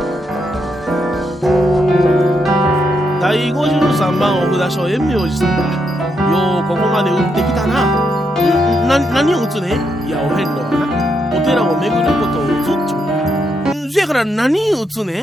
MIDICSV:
0, 0, Header, 1, 2, 480
1, 0, Start_track
1, 0, Key_signature, -3, "major"
1, 0, Tempo, 588813
1, 1189, Time_signature, 4, 2, 24, 8
1, 11189, End_track
2, 0, Start_track
2, 0, Title_t, "Grand piano"
2, 0, Program_c, 0, 0
2, 0, Note_on_c, 0, 49, 57
2, 0, Note_on_c, 0, 53, 56
2, 0, Note_on_c, 0, 58, 49
2, 0, Note_on_c, 0, 59, 51
2, 0, Note_on_c, 0, 61, 50
2, 0, Note_on_c, 0, 63, 61
2, 99, Note_off_c, 0, 53, 0
2, 100, Note_off_c, 0, 61, 0
2, 101, Note_off_c, 0, 59, 0
2, 102, Note_off_c, 0, 63, 0
2, 103, Note_off_c, 0, 58, 0
2, 231, Note_on_c, 0, 32, 66
2, 536, Note_off_c, 0, 49, 0
2, 649, Note_off_c, 0, 32, 0
2, 705, Note_on_c, 0, 58, 45
2, 707, Note_on_c, 0, 53, 57
2, 709, Note_on_c, 0, 59, 47
2, 709, Note_on_c, 0, 63, 57
2, 713, Note_on_c, 0, 61, 44
2, 1053, Note_off_c, 0, 58, 0
2, 1054, Note_off_c, 0, 53, 0
2, 1055, Note_off_c, 0, 59, 0
2, 1055, Note_off_c, 0, 63, 0
2, 1057, Note_off_c, 0, 61, 0
2, 1187, Note_on_c, 0, 36, 62
2, 1535, Note_on_c, 0, 65, 81
2, 1552, Note_on_c, 0, 53, 71
2, 1606, Note_off_c, 0, 36, 0
2, 1666, Note_on_c, 0, 58, 57
2, 1670, Note_on_c, 0, 60, 50
2, 1672, Note_on_c, 0, 63, 67
2, 1983, Note_off_c, 0, 53, 0
2, 2000, Note_on_c, 0, 67, 95
2, 2013, Note_off_c, 0, 58, 0
2, 2015, Note_off_c, 0, 60, 0
2, 2016, Note_off_c, 0, 63, 0
2, 2021, Note_off_c, 0, 65, 0
2, 2021, Note_on_c, 0, 55, 81
2, 2151, Note_on_c, 0, 43, 68
2, 2153, Note_on_c, 0, 31, 68
2, 2568, Note_off_c, 0, 43, 0
2, 2570, Note_off_c, 0, 31, 0
2, 2596, Note_off_c, 0, 67, 0
2, 2606, Note_off_c, 0, 55, 0
2, 2621, Note_on_c, 0, 58, 53
2, 2624, Note_on_c, 0, 63, 53
2, 2627, Note_on_c, 0, 60, 45
2, 2943, Note_off_c, 0, 63, 0
2, 2956, Note_on_c, 0, 63, 84
2, 2971, Note_off_c, 0, 58, 0
2, 2974, Note_off_c, 0, 60, 0
2, 2977, Note_on_c, 0, 51, 66
2, 3096, Note_off_c, 0, 63, 0
2, 3107, Note_off_c, 0, 51, 0
2, 3107, Note_on_c, 0, 33, 66
2, 3110, Note_on_c, 0, 62, 92
2, 3135, Note_on_c, 0, 50, 69
2, 3426, Note_on_c, 0, 60, 90
2, 3430, Note_off_c, 0, 50, 0
2, 3450, Note_off_c, 0, 62, 0
2, 3459, Note_on_c, 0, 48, 58
2, 3526, Note_off_c, 0, 33, 0
2, 3574, Note_off_c, 0, 60, 0
2, 3583, Note_on_c, 0, 57, 59
2, 3586, Note_on_c, 0, 60, 50
2, 3588, Note_on_c, 0, 67, 55
2, 3931, Note_off_c, 0, 57, 0
2, 3933, Note_off_c, 0, 60, 0
2, 3934, Note_off_c, 0, 67, 0
2, 4045, Note_off_c, 0, 48, 0
2, 4073, Note_on_c, 0, 38, 66
2, 4407, Note_on_c, 0, 66, 93
2, 4424, Note_on_c, 0, 54, 73
2, 4489, Note_off_c, 0, 38, 0
2, 4541, Note_off_c, 0, 66, 0
2, 4543, Note_on_c, 0, 62, 44
2, 4544, Note_on_c, 0, 64, 41
2, 4547, Note_on_c, 0, 60, 48
2, 4553, Note_on_c, 0, 66, 48
2, 4858, Note_off_c, 0, 54, 0
2, 4876, Note_off_c, 0, 64, 0
2, 4889, Note_on_c, 0, 64, 86
2, 4891, Note_off_c, 0, 62, 0
2, 4893, Note_off_c, 0, 60, 0
2, 4896, Note_off_c, 0, 66, 0
2, 4905, Note_on_c, 0, 52, 57
2, 4929, Note_off_c, 0, 64, 0
2, 4946, Note_off_c, 0, 52, 0
2, 5028, Note_on_c, 0, 43, 56
2, 5036, Note_on_c, 0, 67, 82
2, 5051, Note_on_c, 0, 55, 69
2, 5446, Note_off_c, 0, 43, 0
2, 5478, Note_off_c, 0, 67, 0
2, 5486, Note_off_c, 0, 55, 0
2, 5498, Note_on_c, 0, 57, 54
2, 5500, Note_on_c, 0, 59, 49
2, 5503, Note_on_c, 0, 64, 52
2, 5510, Note_on_c, 0, 67, 77
2, 5523, Note_on_c, 0, 55, 63
2, 5823, Note_off_c, 0, 55, 0
2, 5844, Note_on_c, 0, 66, 85
2, 5849, Note_off_c, 0, 57, 0
2, 5849, Note_off_c, 0, 59, 0
2, 5849, Note_off_c, 0, 67, 0
2, 5851, Note_off_c, 0, 64, 0
2, 5862, Note_on_c, 0, 54, 73
2, 5885, Note_off_c, 0, 66, 0
2, 5903, Note_off_c, 0, 54, 0
2, 5987, Note_on_c, 0, 64, 92
2, 5996, Note_on_c, 0, 38, 67
2, 6008, Note_on_c, 0, 52, 64
2, 6222, Note_off_c, 0, 64, 0
2, 6232, Note_off_c, 0, 52, 0
2, 6243, Note_on_c, 0, 66, 77
2, 6320, Note_off_c, 0, 66, 0
2, 6328, Note_on_c, 0, 67, 101
2, 6343, Note_on_c, 0, 55, 67
2, 6410, Note_off_c, 0, 38, 0
2, 6458, Note_off_c, 0, 67, 0
2, 6466, Note_on_c, 0, 57, 48
2, 6466, Note_on_c, 0, 59, 46
2, 6467, Note_on_c, 0, 64, 44
2, 6470, Note_on_c, 0, 67, 59
2, 6778, Note_off_c, 0, 55, 0
2, 6812, Note_off_c, 0, 57, 0
2, 6812, Note_off_c, 0, 59, 0
2, 6813, Note_off_c, 0, 64, 0
2, 6814, Note_off_c, 0, 67, 0
2, 6814, Note_on_c, 0, 65, 111
2, 6831, Note_on_c, 0, 53, 71
2, 6949, Note_on_c, 0, 41, 64
2, 7367, Note_off_c, 0, 41, 0
2, 7414, Note_off_c, 0, 65, 0
2, 7426, Note_on_c, 0, 65, 54
2, 7429, Note_on_c, 0, 56, 53
2, 7429, Note_on_c, 0, 63, 49
2, 7430, Note_on_c, 0, 67, 63
2, 7773, Note_off_c, 0, 65, 0
2, 7774, Note_off_c, 0, 56, 0
2, 7774, Note_off_c, 0, 63, 0
2, 7774, Note_off_c, 0, 67, 0
2, 7908, Note_on_c, 0, 50, 69
2, 7913, Note_on_c, 0, 34, 64
2, 8222, Note_off_c, 0, 53, 0
2, 8248, Note_on_c, 0, 63, 74
2, 8264, Note_on_c, 0, 51, 61
2, 8327, Note_off_c, 0, 50, 0
2, 8329, Note_off_c, 0, 34, 0
2, 8389, Note_on_c, 0, 56, 51
2, 8392, Note_on_c, 0, 58, 50
2, 8394, Note_on_c, 0, 62, 60
2, 8395, Note_on_c, 0, 60, 47
2, 8691, Note_off_c, 0, 63, 0
2, 8699, Note_off_c, 0, 51, 0
2, 8724, Note_off_c, 0, 62, 0
2, 8735, Note_off_c, 0, 56, 0
2, 8736, Note_off_c, 0, 58, 0
2, 8736, Note_on_c, 0, 62, 78
2, 8737, Note_off_c, 0, 60, 0
2, 8748, Note_on_c, 0, 50, 61
2, 8868, Note_on_c, 0, 39, 65
2, 8873, Note_off_c, 0, 50, 0
2, 8881, Note_off_c, 0, 62, 0
2, 8893, Note_on_c, 0, 65, 79
2, 8902, Note_on_c, 0, 53, 68
2, 9190, Note_off_c, 0, 65, 0
2, 9194, Note_off_c, 0, 53, 0
2, 9221, Note_on_c, 0, 63, 93
2, 9229, Note_on_c, 0, 51, 67
2, 9287, Note_off_c, 0, 39, 0
2, 9343, Note_off_c, 0, 63, 0
2, 9347, Note_on_c, 0, 55, 54
2, 9350, Note_on_c, 0, 62, 54
2, 9356, Note_on_c, 0, 63, 55
2, 9356, Note_on_c, 0, 65, 65
2, 9662, Note_off_c, 0, 51, 0
2, 9690, Note_off_c, 0, 65, 0
2, 9694, Note_off_c, 0, 55, 0
2, 9695, Note_off_c, 0, 62, 0
2, 9698, Note_off_c, 0, 63, 0
2, 9703, Note_on_c, 0, 65, 91
2, 9714, Note_on_c, 0, 53, 62
2, 9831, Note_off_c, 0, 65, 0
2, 9831, Note_on_c, 0, 34, 73
2, 9837, Note_off_c, 0, 53, 0
2, 9846, Note_on_c, 0, 62, 88
2, 9854, Note_on_c, 0, 50, 57
2, 10146, Note_off_c, 0, 62, 0
2, 10151, Note_off_c, 0, 50, 0
2, 10178, Note_on_c, 0, 62, 76
2, 10190, Note_on_c, 0, 50, 62
2, 10250, Note_off_c, 0, 34, 0
2, 10308, Note_off_c, 0, 62, 0
2, 10320, Note_on_c, 0, 62, 48
2, 10323, Note_on_c, 0, 55, 49
2, 10328, Note_on_c, 0, 63, 44
2, 10328, Note_on_c, 0, 65, 53
2, 10623, Note_off_c, 0, 50, 0
2, 10645, Note_off_c, 0, 63, 0
2, 10657, Note_on_c, 0, 63, 81
2, 10662, Note_off_c, 0, 62, 0
2, 10663, Note_off_c, 0, 55, 0
2, 10666, Note_off_c, 0, 65, 0
2, 10670, Note_on_c, 0, 51, 65
2, 10793, Note_on_c, 0, 43, 68
2, 11098, Note_off_c, 0, 63, 0
2, 11104, Note_off_c, 0, 51, 0
2, 11131, Note_on_c, 0, 61, 94
2, 11141, Note_on_c, 0, 49, 59
2, 11189, Note_off_c, 0, 43, 0
2, 11189, Note_off_c, 0, 49, 0
2, 11189, Note_off_c, 0, 61, 0
2, 11189, End_track
0, 0, End_of_file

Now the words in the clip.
第53番お札所円明寺さんか。ようここまで売ってきたな。んんな何を打つね？んいやお遍路はな。お寺を巡ることを打つっちゅうんや。んせやから何打つね？